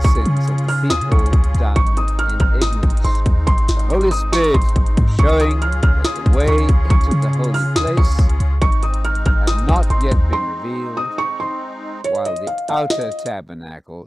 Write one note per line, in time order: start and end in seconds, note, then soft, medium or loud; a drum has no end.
0.00 1.72 C#3 medium
0.00 1.72 C#4 medium
0.00 1.72 F4 medium
0.00 1.72 G#4 medium
0.04 0.25 C#2 loud
0.04 0.65 C#6 loud
0.04 kick loud
0.04 closed hi-hat medium
0.15 closed hi-hat medium
0.26 0.92 C#3 loud
0.26 closed hi-hat medium
0.37 closed hi-hat medium
0.48 closed hi-hat medium
0.58 closed hi-hat medium
0.68 0.87 F6 medium
0.68 open hi-hat medium
0.90 1.02 D#2 loud
0.90 1.08 D#6 loud
0.90 snare loud
0.90 closed hi-hat medium
1.01 1.11 C#3 loud
1.01 closed hi-hat medium
1.12 1.32 C#2 loud
1.12 1.72 C#6 medium
1.12 kick loud
1.12 closed hi-hat soft
1.19 closed hi-hat medium
1.26 closed hi-hat medium
1.33 1.54 C#2 loud
1.33 kick loud
1.33 closed hi-hat medium
1.44 closed hi-hat medium
1.55 1.75 C#2 loud
1.55 closed hi-hat medium
1.76 2.38 G#1 loud
1.76 5.15 G#3 medium
1.76 5.15 C4 medium
1.76 5.15 D#4 medium
1.76 1.94 C#6 loud
1.76 kick loud
1.76 closed hi-hat medium
1.87 closed hi-hat medium
1.97 2.16 D#6 medium
1.97 closed hi-hat medium
2.08 closed hi-hat medium
2.19 2.37 F6 medium
2.19 closed hi-hat medium
2.29 closed hi-hat medium
2.40 2.81 G#1 loud
2.40 2.59 F6 medium
2.40 kick loud
2.40 closed hi-hat medium
2.62 3.02 D#6 medium
2.62 snare loud
2.62 closed hi-hat medium
2.73 closed hi-hat medium
2.83 3.04 G#1 loud
2.83 kick loud
2.83 closed hi-hat soft
2.90 closed hi-hat medium
2.97 closed hi-hat medium
3.04 3.25 G#1 loud
3.04 3.45 C6 medium
3.04 closed hi-hat medium
3.15 closed hi-hat medium
3.26 3.46 D#2 loud
3.26 kick medium
3.26 closed hi-hat medium
3.47 3.68 G#1 loud
3.47 4.07 C6 loud
3.47 kick loud
3.47 closed hi-hat medium
3.58 closed hi-hat medium
3.68 4.51 G#1 loud
3.68 snare loud
3.68 closed hi-hat medium
3.79 closed hi-hat medium
3.90 closed hi-hat medium
4.01 closed hi-hat medium
4.11 4.30 D#6 medium
4.11 closed hi-hat medium
4.33 4.51 C#6 loud
4.33 snare loud
4.33 closed hi-hat medium
4.44 closed hi-hat medium
4.54 4.75 G#1 loud
4.54 5.15 C6 medium
4.54 kick loud
4.54 closed hi-hat medium
4.62 closed hi-hat medium
4.69 closed hi-hat medium
4.76 4.96 G#1 loud
4.76 kick loud
4.76 closed hi-hat medium
4.86 closed hi-hat medium
4.97 5.18 G#2 loud
4.97 kick medium
4.97 closed hi-hat medium
5.19 5.80 C#2 loud
5.19 8.58 C#3 medium
5.19 8.58 C#4 medium
5.19 8.58 F4 medium
5.19 8.58 G#4 medium
5.19 5.37 C#6 loud
5.19 kick loud
5.19 closed hi-hat medium
5.29 closed hi-hat medium
5.40 5.59 D#6 medium
5.40 closed hi-hat medium
5.51 closed hi-hat medium
5.62 5.80 F6 medium
5.62 closed hi-hat medium
5.72 closed hi-hat medium
5.83 6.04 C#2 loud
5.83 6.02 F6 medium
5.83 kick loud
5.83 closed hi-hat medium
6.05 6.45 D#6 medium
6.05 snare loud
6.05 closed hi-hat medium
6.16 closed hi-hat medium
6.26 6.46 C#2 loud
6.26 kick loud
6.26 closed hi-hat soft
6.33 closed hi-hat medium
6.40 closed hi-hat medium
6.47 6.68 C#2 loud
6.47 6.88 C#6 medium
6.47 closed hi-hat medium
6.58 closed hi-hat medium
6.69 6.89 C#2 loud
6.69 kick loud
6.69 closed hi-hat medium
6.90 7.11 C#2 loud
6.90 7.51 C#6 medium
6.90 kick loud
6.90 closed hi-hat medium
7.01 closed hi-hat medium
7.11 7.77 C#3 loud
7.11 closed hi-hat medium
7.22 closed hi-hat medium
7.33 closed hi-hat medium
7.44 closed hi-hat medium
7.54 7.73 F6 medium
7.54 open hi-hat medium
7.76 7.88 D#2 loud
7.76 7.94 D#6 loud
7.76 snare loud
7.76 closed hi-hat medium
7.87 7.97 C#3 loud
7.87 closed hi-hat medium
7.97 8.18 C#2 loud
7.97 8.58 C#6 medium
7.97 kick loud
7.97 closed hi-hat soft
8.05 closed hi-hat medium
8.12 closed hi-hat medium
8.19 8.39 C#2 loud
8.19 kick loud
8.19 closed hi-hat medium
8.29 closed hi-hat medium
8.40 8.61 C#2 loud
8.40 closed hi-hat medium
8.62 9.23 G#1 loud
8.62 12.01 G#3 medium
8.62 12.01 C4 medium
8.62 12.01 D#4 medium
8.62 8.80 C#6 loud
8.62 kick loud
8.62 closed hi-hat medium
8.72 closed hi-hat medium
8.83 9.01 D#6 medium
8.83 closed hi-hat medium
8.94 closed hi-hat medium
9.05 9.23 F6 medium
9.05 closed hi-hat medium
9.15 closed hi-hat medium
9.26 9.67 G#1 loud
9.26 9.44 F6 medium
9.26 kick loud
9.26 closed hi-hat medium
9.47 9.88 D#6 medium
9.47 snare loud
9.47 closed hi-hat medium
9.59 closed hi-hat medium
9.69 9.89 G#1 loud
9.69 kick loud
9.69 closed hi-hat soft
9.76 closed hi-hat medium
9.83 closed hi-hat medium
9.90 10.11 G#1 loud
9.90 10.30 C6 medium
9.90 closed hi-hat medium
10.01 closed hi-hat medium
10.12 10.32 D#2 loud
10.12 kick loud
10.12 closed hi-hat medium
10.33 10.93 C6 loud
10.97 11.16 D#6 medium
11.18 11.37 C#6 loud
11.40 12.00 C6 medium
12.04 12.23 C#5 loud
12.04 closed hi-hat medium
12.15 closed hi-hat medium
12.25 12.44 D#5 medium
12.25 closed hi-hat medium
12.36 closed hi-hat medium
12.47 12.66 F5 medium
12.47 closed hi-hat medium
12.58 closed hi-hat medium
12.68 12.87 F5 medium
12.68 closed hi-hat medium
12.90 13.30 D#5 medium
12.90 snare loud
12.90 closed hi-hat medium
13.01 closed hi-hat medium
13.12 closed hi-hat soft
13.19 closed hi-hat medium
13.26 closed hi-hat medium